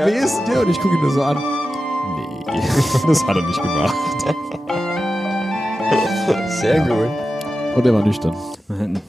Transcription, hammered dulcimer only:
0.00 0.79 G3 medium
0.20 1.34 A2 medium
1.34 3.03 D3 medium
2.46 3.58 A2 medium
3.57 5.24 D3 medium
4.69 6.35 F3 medium
5.79 6.90 A2 medium
6.90 8.55 D3 medium
7.18 8.30 A3 medium
7.46 8.55 D4 medium
7.73 8.55 F4 medium
8.02 8.55 A4 medium

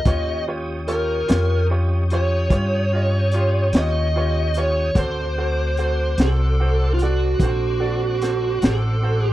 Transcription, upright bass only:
0.05 1.24 D#2 medium
1.30 2.48 F2 medium
2.50 3.69 G2 medium
3.73 4.92 D#2 medium
4.96 6.14 D2 medium
6.18 7.36 C2 medium
7.40 8.59 A#1 medium
8.63 9.32 A1 medium

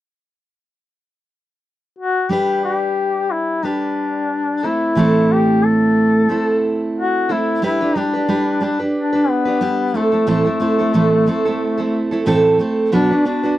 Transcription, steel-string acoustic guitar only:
2.29 3.61 G3 medium
2.29 3.63 D4 medium
2.29 3.63 G4 medium
2.29 3.64 B4 medium
3.63 4.63 G3 soft
3.63 4.63 D4 soft
3.63 4.64 G4 soft
3.63 4.63 B4 soft
4.63 4.96 A3 soft
4.63 4.97 C4 soft
4.63 4.97 E4 soft
4.63 4.96 A4 soft
4.95 6.29 A2 medium
4.95 6.29 E3 medium
4.95 6.28 A3 medium
4.95 6.29 C4 medium
4.95 6.30 E4 medium
4.95 6.30 A4 medium
6.29 7.29 A3 soft
6.29 7.29 C4 medium
6.29 7.28 E4 medium
6.29 7.28 A4 soft
7.29 7.61 A3 soft
7.29 7.62 C4 soft
7.29 7.63 E4 soft
7.29 7.62 A4 soft
7.62 7.80 G3 medium
7.62 7.81 D4 medium
7.62 7.81 G4 medium
7.62 7.79 B4 medium
7.80 7.95 D4 soft
7.80 7.96 G4 soft
7.80 7.96 B4 soft
7.96 8.14 G3 soft
7.96 8.14 D4 soft
7.96 8.14 G4 medium
7.96 8.12 B4 medium
8.13 8.27 D4 soft
8.13 8.28 G4 soft
8.13 8.29 B4 soft
8.28 8.59 G3 medium
8.28 8.60 D4 medium
8.28 8.61 G4 medium
8.28 8.62 B4 medium
8.61 8.80 G3 medium
8.61 8.80 D4 soft
8.61 8.79 G4 medium
8.61 8.78 B4 medium
8.79 9.14 D4 soft
8.79 9.13 G4 soft
8.79 9.11 B4 soft
9.13 9.47 D4 soft
9.13 9.46 G4 soft
9.13 9.44 B4 soft
9.45 9.60 D4 soft
9.45 9.61 G4 soft
9.45 9.61 B4 soft
9.61 9.94 G3 medium
9.61 9.95 D4 medium
9.61 9.95 G4 medium
9.61 9.95 B4 medium
9.94 10.13 A3 soft
9.94 10.12 C4 medium
9.94 10.12 E4 soft
9.94 10.11 A4 medium
10.12 10.26 A3 soft
10.12 10.26 C4 soft
10.12 10.27 E4 soft
10.12 10.27 A4 soft
10.27 10.46 A2 medium
10.27 10.46 E3 medium
10.27 10.46 A3 medium
10.27 10.45 C4 medium
10.27 10.45 E4 medium
10.27 10.43 A4 medium
10.45 10.58 A3 soft
10.45 10.59 C4 soft
10.45 10.60 E4 soft
10.45 10.60 A4 soft
10.60 10.79 A3 soft
10.60 10.79 C4 soft
10.60 10.78 E4 medium
10.60 10.77 A4 medium
10.79 10.93 A3 soft
10.79 10.94 C4 soft
10.79 10.94 E4 soft
10.79 10.94 A4 soft
10.93 11.27 A2 medium
10.93 11.27 E3 medium
10.93 11.25 A3 medium
10.93 11.26 C4 medium
10.93 11.27 E4 medium
10.93 11.28 A4 medium
11.26 11.45 A3 medium
11.26 11.46 C4 medium
11.26 11.45 E4 medium
11.26 11.44 A4 medium
11.45 11.79 A3 soft
11.45 11.78 C4 soft
11.45 11.77 E4 soft
11.45 11.76 A4 soft
11.77 12.12 A3 soft
11.77 12.12 C4 soft
11.77 12.11 E4 soft
11.77 12.10 A4 soft
12.11 12.25 A3 soft
12.11 12.26 C4 soft
12.11 12.26 E4 soft
12.11 12.27 A4 soft
12.26 12.60 A2 medium
12.26 12.60 E3 medium
12.26 12.58 A3 medium
12.26 12.59 C4 medium
12.26 12.60 E4 medium
12.26 12.60 A4 medium
12.59 12.92 A3 medium
12.59 12.92 C4 medium
12.59 12.93 E4 medium
12.59 12.93 A4 medium
12.92 13.11 B2 medium
12.92 13.11 F#3 medium
12.92 13.11 B3 medium
12.92 13.11 D4 medium
12.92 13.10 F#4 medium
12.92 13.09 B4 medium
13.10 13.24 B3 soft
13.10 13.25 D4 soft
13.10 13.25 F#4 soft
13.10 13.26 B4 soft
13.25 13.44 B3 soft
13.25 13.44 D4 medium
13.25 13.43 F#4 medium
13.25 13.42 B4 medium
13.43 13.58 B3 soft
13.43 13.58 D4 soft
13.43 13.58 F#4 soft
13.43 13.58 B4 soft

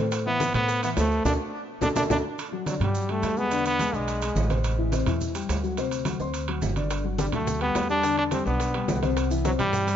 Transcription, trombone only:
0.27 0.53 B3 loud
0.55 0.81 B3 loud
0.85 0.90 B3 loud
0.99 1.24 A3 loud
1.26 1.32 D4 loud
1.83 1.89 D4 loud
1.96 2.03 D4 loud
2.11 2.17 D4 loud
2.69 2.75 F#3 medium
2.83 3.12 G3 medium
3.11 3.39 A3 loud
3.38 3.66 B3 loud
3.67 3.97 B3 loud
3.95 4.51 G#3 medium
7.20 7.26 G3 medium
7.34 7.60 A3 medium
7.62 7.88 B3 loud
7.90 8.16 D4 loud
8.18 8.25 D4 loud
8.32 8.45 C4 medium
8.47 8.99 B3 medium
9.45 9.52 F#3 medium
9.59 9.96 G3 loud

